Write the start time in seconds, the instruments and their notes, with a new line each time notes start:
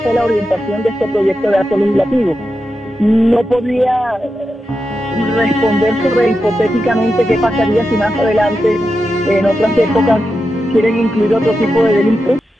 Already playing: grand piano C#2 G#2, cello D#4
0.12 grand piano G#3
0.57 cello C#4, grand piano C#4
1.03 grand piano G#3
1.48 grand piano C#4
1.93 grand piano C#2
2.39 grand piano G#2
2.85 grand piano G#3
3.31 grand piano C#4
3.76 grand piano G#3
4.23 grand piano C#4
4.67 grand piano C#2, cello C#4
4.90 grand piano G#2
5.12 grand piano F3
5.34 grand piano G#3
5.55 grand piano C#4
5.77 grand piano G#3
5.99 grand piano F3, cello F4
6.21 grand piano G#2, cello F#4
6.42 grand piano F3, cello G#4
6.64 grand piano C#4, cello F4
6.85 grand piano G#3, cello F#4
7.07 grand piano F3
7.29 grand piano C#2, cello F4
7.50 grand piano G#2, cello C#4
7.71 grand piano F3, cello D#4
7.93 grand piano G#3
8.14 cello C#4, grand piano C#4
8.36 grand piano G#3, cello D#4
8.58 grand piano F3, cello F4
8.81 grand piano G#2
9.03 grand piano F3
9.24 grand piano C#4
9.45 grand piano G#3, cello D#4
9.67 grand piano F3
9.88 grand piano F#2, cello C#4
10.10 grand piano C#3, cello A#3
10.31 grand piano F3, cello C4
10.54 grand piano A#3
10.75 cello A#3, grand piano C#4
10.97 grand piano A#3
11.19 grand piano F3, cello C4
11.41 grand piano C#3, cello D#4
11.62 grand piano F3, cello C#4
11.83 grand piano C#4
12.05 grand piano A#3, cello C4
12.27 grand piano F3